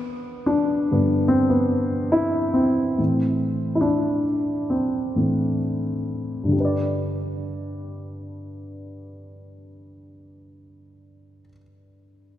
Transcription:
Already playing: B3
0.46 D4
0.91 G2 D3 B3
1.28 C4
1.50 B3
2.12 E4
2.54 C4
2.98 A2 E3 C4
3.75 E4
3.81 D4
4.70 C4
5.16 A2 E3 C4
6.44 G2 D3
6.52 G3
6.56 D4
6.60 B4
6.65 D5

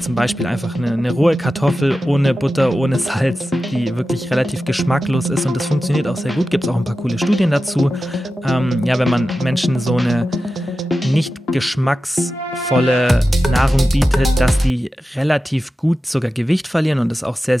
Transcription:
Already playing: impact
0.06 F3
0.17 G#3, shaker
0.29 G#3
0.40 F3 C4 F4, shaker
0.52 F#3
0.63 F3, shaker
0.75 F3, closed hi-hat
0.86 G#3, shaker
0.98 G#3
1.09 F3 C4 F4, shaker
1.21 F#3
1.33 F3, shaker
1.44 F3
1.56 G#3, shaker
1.68 F3 G#3 C4 F4, snare
1.79 F3, shaker
1.91 F#3, snare
2.02 F3, shaker
2.14 F3
2.25 F3 G#3 C4 F4, shaker
2.37 G#3
2.48 F3, shaker
2.60 F#3, snare
2.71 F3, shaker
2.83 F3
2.94 F3 G#3 C4 F4, shaker
3.06 G#3
3.17 F3, shaker
3.29 F#3
3.40 F3, shaker
3.52 F3 C4 F4, snare
3.63 G#3, open hi-hat
3.75 G#3
3.86 F3, shaker
3.98 F#3
4.10 F3 C4 F4, shaker
4.21 F3
4.33 G#3, shaker
4.45 G#3, closed hi-hat
4.56 F3, shaker
4.68 F#3
4.79 F3 C4 F4, shaker
4.91 F3
5.02 G#3, shaker
5.14 F3
5.25 F3, shaker
5.37 F3 F#3 C4 F4, snare
5.48 F4, shaker
5.60 F3, snare
5.71 F3, shaker
5.83 F#3
5.94 F3 C4 F4, shaker
6.06 F#3
6.17 G#3, shaker
6.29 G#3, snare
6.40 F3, shaker
6.52 F#3
6.63 F3 C4 F4, shaker
6.75 F#3
6.86 G#3, shaker
6.98 G#3
7.10 F3, shaker
7.21 F3 F#3 C4 F4, snare
7.33 F3, open hi-hat
7.45 F#3
7.56 G#3, shaker
7.68 G#3
7.79 F3 C4 F4, shaker
7.91 F#3
8.02 F3, shaker
8.14 F#3, closed hi-hat
8.25 G#3, shaker
8.37 G#3
8.48 F3 C4 F4, shaker
8.60 F#3
8.71 F3, shaker
8.83 F#3
8.94 G#3, shaker
9.06 F3 G#3 C4 F4, snare
9.17 F3, shaker
9.29 F#3, snare
9.40 F3, shaker
9.52 F#3
9.63 F3 G#3 C4 F4, shaker
9.75 G#3
9.87 F3, shaker
9.98 F#3, snare
10.10 F3, shaker
10.22 F#3
10.33 F3 G#3 C4 F4, shaker
10.45 G#3
10.56 F3, shaker
10.68 F#3
10.79 F3, shaker
10.91 F3 F#3 C4 F4, snare
11.02 G#3, open hi-hat
11.14 G#3
11.48 F3 C4 F4
12.17 F3 C4 F4, swell
12.75 F3 C4 F4
13.10 F3, kick, closed hi-hat, tambourine, sub drop, shaker
13.21 closed hi-hat, tambourine
13.33 F1 F3, open hi-hat, tambourine, shaker
13.45 F1 F#3, cross-stick, closed hi-hat, tambourine
13.56 C4, kick, snare, closed hi-hat, tambourine, shaker
13.68 F3, snare, closed hi-hat
13.79 F1 F3, open hi-hat, tambourine, shaker
13.91 F1, closed hi-hat, tambourine
14.02 F3, kick, closed hi-hat, tambourine, shaker
14.14 F#3, cross-stick, closed hi-hat
14.25 F1 C4, open hi-hat, tambourine, shaker
14.37 F1 F3, closed hi-hat, tambourine
14.48 F3, kick, snare, closed hi-hat, tambourine, shaker
14.60 snare, closed hi-hat, tambourine

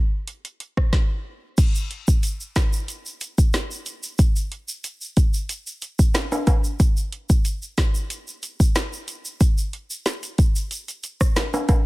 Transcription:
0.27 closed hi-hat
0.45 closed hi-hat
0.60 closed hi-hat
0.77 kick, cross-stick
0.93 kick, snare
1.58 kick, closed hi-hat, crash, shaker
1.75 shaker
1.91 closed hi-hat
2.08 kick, shaker
2.23 closed hi-hat, shaker
2.40 shaker
2.56 kick, snare, closed hi-hat, shaker
2.73 shaker
2.88 closed hi-hat, shaker
3.06 shaker
3.21 closed hi-hat, shaker
3.38 kick, shaker
3.54 snare, closed hi-hat, shaker
3.71 shaker
3.86 closed hi-hat, shaker
4.03 shaker
4.18 kick, closed hi-hat, shaker
4.36 shaker
4.52 closed hi-hat
4.68 shaker
4.84 closed hi-hat, shaker
5.01 shaker
5.17 kick, closed hi-hat, shaker
5.34 shaker
5.49 closed hi-hat, shaker
5.67 shaker
5.82 closed hi-hat, shaker
5.99 kick, shaker
6.14 snare, closed hi-hat, high timbale, shaker
6.32 high timbale, shaker
6.47 kick, closed hi-hat, high timbale, shaker
6.64 shaker
6.80 kick, closed hi-hat, shaker
6.97 shaker
7.12 closed hi-hat
7.29 kick, shaker
7.45 closed hi-hat, shaker
7.62 shaker
7.78 kick, snare, closed hi-hat, shaker
7.95 shaker
8.10 closed hi-hat, shaker
8.28 shaker
8.43 closed hi-hat, shaker
8.60 kick, shaker
8.76 snare, closed hi-hat, shaker
8.93 shaker
9.08 closed hi-hat, shaker
9.25 shaker
9.41 kick, closed hi-hat, shaker
9.58 shaker
9.73 closed hi-hat
9.90 shaker
10.06 snare, closed hi-hat, shaker
10.23 closed hi-hat, shaker
10.38 kick, closed hi-hat, shaker
10.56 shaker
10.71 closed hi-hat, shaker
10.88 closed hi-hat, shaker
11.04 closed hi-hat, shaker
11.21 kick, cross-stick, shaker
11.36 snare, closed hi-hat, high timbale, shaker
11.54 high timbale, shaker
11.69 kick, closed hi-hat, high timbale, shaker

